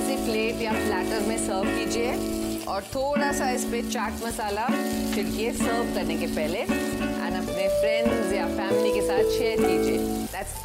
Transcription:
Already playing: A3 C#4 E4 F#4
0.71 A3 C#4 E4
0.76 F#4
1.63 A3 C#4 E4
1.68 F#4
3.16 A3 C#4 D4
3.21 F#4
4.68 A3 C#4 D4
4.74 F#4
5.60 A3 C#4 D4
5.66 F#4
6.69 A3 C#4 D4 F#4
7.00 A3 C#4 D4 F#4
7.48 D5
8.05 A3 C#4 E4
8.10 F#4 C#5
8.70 B4
9.17 A4
9.59 A3 C#4 E4
9.63 G4 F#5
9.94 F#4

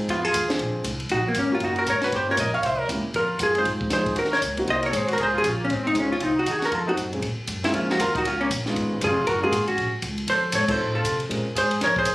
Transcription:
0.08 F2 B3 F4, kick, ride
0.25 F4 G#4
0.34 D#2, kick, hi-hat pedal, ride
0.48 C4 D4 F4 G#4, snare, ride
0.59 A#1, kick, ride
0.84 C2, kick, hi-hat pedal, ride
1.00 ride
1.09 A#1 D#4 F#4, kick, ride
1.26 F#3 A#3
1.34 G#1 A#3, kick, hi-hat pedal, ride
1.39 C#4
1.51 A#3 C#4 F4 F#4
1.60 F#1 D#4, kick, ride
1.64 F#4
1.76 F#4 A#4, ride
1.86 G#1 A#4 C#5, kick, hi-hat pedal, ride
2.02 F#4 B4, snare, ride
2.12 G1 G4, kick, ride
2.16 C5
2.27 A#3 C#4 F4 G4 A#4
2.31 C#5
2.37 A#1 A#4 D#5, kick, hi-hat pedal, ride
2.54 C#5 F5
2.63 C2 C5 E5, kick, ride
2.79 A#4 C#5
2.89 C#2 A#3 C#4 E4 G4, kick, hi-hat pedal, ride
3.04 muted upright bass stroke
3.14 F2 F4 A#4, kick, ride
3.39 F#2 F4, kick, hi-hat pedal, ride
3.43 G#4
3.54 G#3 C4 D#4 F4 G#4, ride
3.58 C5
3.65 G#2, kick, ride
3.81 kick
3.90 F2 G#3 C4 D#4 F4 G#4 C5, kick, snare, hi-hat pedal, ride
4.06 kick, ride
4.15 D#2 F#4 A#4, kick, ride
4.25 snare
4.31 A#4 C#5, snare
4.42 C#2, kick, hi-hat pedal, ride
4.57 A#3 C4 D#4 F#4, ride
4.67 C2 C5 D#5, kick, ride
4.83 A#4 C#5, ride
4.93 G#1 G#4, kick, hi-hat pedal, ride
4.98 C5
5.07 F#4, ride
5.13 A#4
5.18 C#2 G#4, kick, ride
5.23 C5
5.33 F4
5.38 G#4
5.43 A#1 C#4, kick, hi-hat pedal, ride
5.49 F4
5.58 A#3
5.65 C#4
5.69 G#1 G#3, kick, ride
5.73 C4
5.82 C4
5.87 D#4
5.95 C#2 G#3 C4 D#4 F4, kick, hi-hat pedal, ride
6.00 C#4
6.10 C#4 F4
6.20 C2 C4 D#4, kick, ride
6.35 D#4
6.39 F#4
6.46 D#2 D#4, kick, hi-hat pedal, ride
6.51 G#4
6.59 F#4, snare, ride
6.65 A#4
6.71 F2 F4 A4, kick, ride
6.86 A3 C4 D#4 F#4
6.97 F#2, kick, hi-hat pedal, ride
7.12 A#2 G#3 C4 C#4 G#4, ride
7.22 A#2, kick, ride
7.38 muted upright bass stroke
7.47 F#2, kick, hi-hat pedal, ride
7.63 G#3 A#3 C4 C#4 E4 F4, snare, ride
7.73 F2 C#4 F4, kick, ride
7.89 D#4 F#4, snare
7.99 D#2 F4 A#4, kick, hi-hat pedal, ride
8.15 D#4 F#4, kick, ride
8.25 C#2 C#4 F4, kick, ride
8.41 A#3 C#4
8.51 A#1, kick, hi-hat pedal, ride
8.66 G#3 B3 C#4 D#4 F4, snare
8.76 G#1, kick, ride
9.01 F1 F4 G#4, kick, hi-hat pedal, ride
9.27 F#1 F#4 A#4, kick, ride
9.42 G#3 A#3 C#4 F4 F#4 G#4
9.52 G#1, kick, hi-hat pedal, ride
9.67 C#4 F#4, ride
9.77 A#1, kick, ride
9.92 muted upright bass stroke
10.02 C#2, kick, hi-hat pedal, ride
10.18 ride
10.27 F2 A4 C5, kick, ride
10.52 G#2 A4 C#5, kick, hi-hat pedal, ride
10.68 A3 C4 D#4 F4 A4 C5, kick, crash
10.93 F4 A4
11.04 C3, kick, hi-hat pedal, ride
11.20 ride
11.29 A#2 G#3 C4 C#4 F4 A#4, kick, ride
11.55 G#2 G#4 C5, kick, hi-hat pedal, ride
11.71 ride
11.81 F2 A#4 C#5, kick, snare, ride
11.96 G#4 C5, kick
12.05 C#2, kick, hi-hat pedal, ride

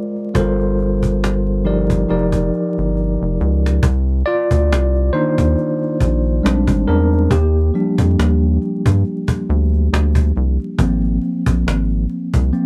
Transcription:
Already playing: G#3 F4 A#4 D5
0.16 cajon slap
0.34 G1 G3 F4 A4 A#4 C5, cajon bass
0.60 cajon slap
0.79 cajon slap
1.03 cajon bass
1.24 cajon slap
1.47 cajon slap
1.65 F3 D#4 G4 A#4 D5, cajon slap
1.90 cajon bass, cajon slap
2.09 F1 F3 D#4 G4 A#4 D5, cajon slap
2.32 F1, cajon bass, cajon slap
2.54 cajon slap
2.78 G1, cajon slap
2.97 cajon slap
3.22 F1, cajon slap
3.40 C#2, cajon slap
3.66 cajon slap
3.83 C2, cajon bass
4.09 cajon slap
4.26 F4 D5, cajon slap
4.51 D2, cajon bass
4.72 C2, cajon slap
4.95 cajon slap
5.13 D#3 A#3 D4 D#4 C5, cajon slap
5.38 D#2, cajon bass
5.58 cajon slap
5.83 cajon slap
6.00 A#1, cajon bass
6.26 cajon slap
6.43 A#1 G3 G#3 C4 D4, cajon slap
6.67 G#1, cajon bass
6.88 E2 D4 A#4, cajon slap
7.13 cajon slap
7.31 D#2 A#3 G4, cajon bass
7.56 cajon slap
7.74 F3 G3 D4, cajon slap
7.98 F2, cajon bass
8.19 D#2, cajon slap
8.42 cajon slap
8.62 cajon slap
8.86 G2, cajon bass
9.05 cajon slap
9.28 cajon bass
9.50 D2, cajon slap
9.73 cajon slap
9.93 D2, cajon slap
10.15 cajon bass
10.36 C2, cajon slap
10.60 cajon slap
10.78 G#1 F3 A#3 C4, cajon bass
11.04 cajon slap
11.23 cajon slap
11.46 A#1, cajon bass
11.67 G#1, cajon slap
11.90 cajon slap
12.10 cajon slap
12.34 C2, cajon bass
12.53 F3 A#3 C4, cajon slap

